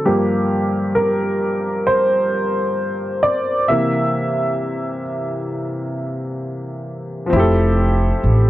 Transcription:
0.05 G2 F3 A#3 G4
0.95 A#4
1.87 C5
3.23 D5
3.68 C3 E3 A#3 E5
7.26 F3 C4
7.33 F1 E4 G4
7.39 A4
8.24 A1

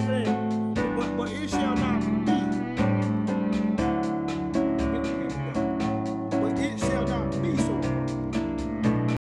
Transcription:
Already playing: A1 A2 A3 C4 F#4
0.00 closed hi-hat
0.25 A3 C4 F#4, cross-stick, closed hi-hat
0.50 closed hi-hat
0.75 G1 G2 E3 B3 D4, kick, closed hi-hat
1.01 cross-stick, closed hi-hat
1.26 closed hi-hat
1.51 G3 A3 D4 F#4, kick, closed hi-hat
1.76 E1 E3, kick, cross-stick, closed hi-hat
2.01 closed hi-hat
2.26 G3 D4 F#4, closed hi-hat
2.52 B3, closed hi-hat
2.77 A1 A2 G3 C4 D4, kick, cross-stick, closed hi-hat
3.02 A3, closed hi-hat
3.27 G3 C4 D4, closed hi-hat
3.52 kick, cross-stick, closed hi-hat
3.78 D2 D3 F#3 C4 E4, kick, closed hi-hat
4.03 closed hi-hat
4.28 F#2, cross-stick, closed hi-hat
4.53 A2 F#3 C#4 E4, closed hi-hat
4.78 D2 D3, kick, closed hi-hat
5.04 B2, cross-stick, closed hi-hat
5.29 D2 C#3, closed hi-hat
5.54 A2 F#3 C#4 E4, kick, closed hi-hat
5.80 A1 A2, kick, cross-stick, closed hi-hat
6.05 closed hi-hat
6.31 F#3 C#4 E4, closed hi-hat
6.35 B2
6.56 A2, kick, closed hi-hat
6.81 C#2 C#3 G3 B3 E4, kick, cross-stick, closed hi-hat
6.85 G2
7.07 G2, closed hi-hat
7.32 C#2, closed hi-hat
7.57 A#3 D4 E4, kick, cross-stick, closed hi-hat
7.82 C2 C3, kick, closed hi-hat
8.07 closed hi-hat
8.33 A#3 D4 E4, cross-stick, closed hi-hat
8.37 F#2
8.58 A2, kick, closed hi-hat
8.83 B1 B2 A3 D4 E4, kick, closed hi-hat
9.08 B2, cross-stick, closed hi-hat

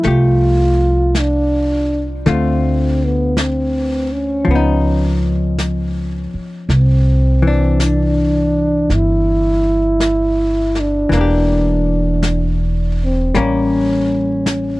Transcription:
Already playing: F3
0.03 C2 A3, brush sweep, snare
0.07 F4 G4
1.15 brush sweep, snare, hi-hat pedal
1.19 D4
2.26 D2 D3 A3 C4 F4, brush sweep, snare
3.05 B3
3.37 C4, brush sweep, snare, hi-hat pedal
4.13 C#4
4.45 C#2 F3, brush sweep
4.51 B3
4.55 D#4
5.58 brush sweep, snare, hi-hat pedal
6.34 muted upright bass stroke
6.69 C2, brush sweep, snare
6.74 C4
7.42 E3
7.47 D4
7.80 brush sweep, snare, hi-hat pedal
7.85 D4
8.90 G1, brush sweep, snare
8.95 E4
10.00 brush sweep, snare, hi-hat pedal
10.75 snare
10.80 D4
11.09 E1 E3 A#3, brush sweep, snare
11.17 D4 G4
12.23 brush sweep, snare, hi-hat pedal
13.04 C4
13.34 A1 G3 A#3 C#4, brush sweep, snare
13.42 C#4
14.46 brush sweep, snare, hi-hat pedal

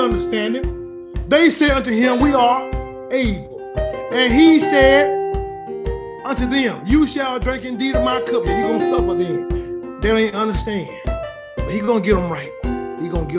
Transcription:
Already playing: C4 F4
0.11 F3, kick
0.63 F3, kick
1.14 F3, kick
1.68 F3 C5, kick
2.02 G4 A4 D#5
2.20 C3 C4 E4 C5, kick
2.38 C5
2.54 G4
2.72 C3, kick
3.23 C3, kick
3.58 G4
3.75 C3 D#5, kick
3.93 C5
4.10 E4 A#4
4.28 C3 G4, kick
4.46 D#4
4.61 E3 G4
4.79 C3, kick
5.32 C3, kick
5.67 A#3
5.85 C3 A#4, kick
6.19 G4
6.36 G2 B3 F4 G4, kick
6.89 G2, kick
7.41 G2, kick
7.74 G4
7.93 G2 D#5, kick
8.11 A#4
8.26 F4 A#4
8.44 F3 G4, kick
8.63 D#4
8.78 C4 F4
8.97 F3, kick
9.50 F3, kick
9.83 C4
10.02 F3 A4, kick
10.36 A4
10.55 C3, kick
10.88 C5
11.05 C3 E5, kick
11.23 D5
11.57 C3 C5, kick
11.92 A#4
12.11 C3 C5, kick
12.44 A#4
12.63 G2 B3 F4 G4, kick
12.97 G4
13.14 G2, kick

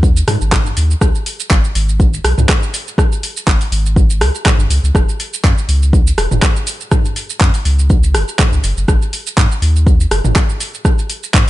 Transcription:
Already playing: D#2
0.03 kick, shaker
0.17 shaker
0.28 G#2, cross-stick, mid tom, open hi-hat, shaker
0.41 G#1, shaker
0.52 kick, cross-stick, clap, mid tom, shaker
0.66 shaker
0.77 D#2, open hi-hat, shaker
0.91 shaker
1.01 C#2, kick, cross-stick, shaker
1.15 shaker
1.26 open hi-hat, shaker
1.40 shaker
1.51 G#1, kick, clap, shaker
1.64 shaker
1.75 G#1, open hi-hat, shaker
1.89 shaker
2.00 kick, shaker
2.14 shaker
2.24 B1, cross-stick, open hi-hat, shaker
2.38 C#2, mid tom, shaker
2.49 kick, cross-stick, clap, shaker
2.63 shaker
2.74 open hi-hat, shaker
2.88 shaker
2.98 kick, cross-stick, shaker
3.12 shaker
3.23 open hi-hat, shaker
3.37 shaker
3.47 G#1, kick, clap, shaker
3.61 open hi-hat, shaker
3.72 G#1, open hi-hat, shaker
3.86 shaker
3.96 kick, shaker
4.10 shaker
4.21 C#2, cross-stick, open hi-hat, shaker
4.35 shaker
4.46 kick, cross-stick, clap, mid tom, shaker
4.59 G#1, shaker
4.70 C#2, open hi-hat, shaker
4.83 C#2, shaker
4.95 F#1, kick, cross-stick, shaker
5.09 shaker
5.20 open hi-hat, shaker
5.34 shaker
5.44 F#2, kick, clap, shaker
5.58 shaker
5.69 C#2, open hi-hat, shaker
5.83 shaker
5.93 kick, shaker
6.07 shaker
6.18 E1, cross-stick, open hi-hat, shaker
6.31 F#1, mid tom, shaker
6.42 kick, cross-stick, clap, shaker
6.56 shaker
6.67 open hi-hat, shaker
6.81 shaker
6.91 kick, cross-stick, mid tom, shaker
7.05 shaker
7.16 open hi-hat, shaker
7.30 shaker
7.41 F#2, kick, clap, shaker
7.54 open hi-hat, shaker
7.65 C#2, open hi-hat, shaker
7.79 shaker
7.90 kick, shaker
8.04 shaker
8.14 F#1, cross-stick, open hi-hat, shaker
8.28 shaker
8.39 kick, cross-stick, clap, mid tom, shaker
8.52 C#2, shaker
8.64 F#1, open hi-hat, shaker
8.77 F#1, shaker
8.88 G#1, kick, cross-stick, shaker
9.02 shaker
9.13 open hi-hat, shaker
9.27 shaker
9.37 G#2, kick, clap, shaker
9.52 shaker
9.62 D#2, open hi-hat, shaker
9.76 shaker
9.87 kick, shaker
10.01 shaker
10.11 F#1, cross-stick, open hi-hat, shaker
10.25 G#1, mid tom, shaker
10.36 kick, cross-stick, clap, shaker
10.50 shaker
10.60 open hi-hat, shaker
10.74 shaker
10.85 kick, cross-stick, shaker
10.99 shaker
11.10 open hi-hat, shaker
11.23 shaker
11.34 G#2, kick, clap, shaker

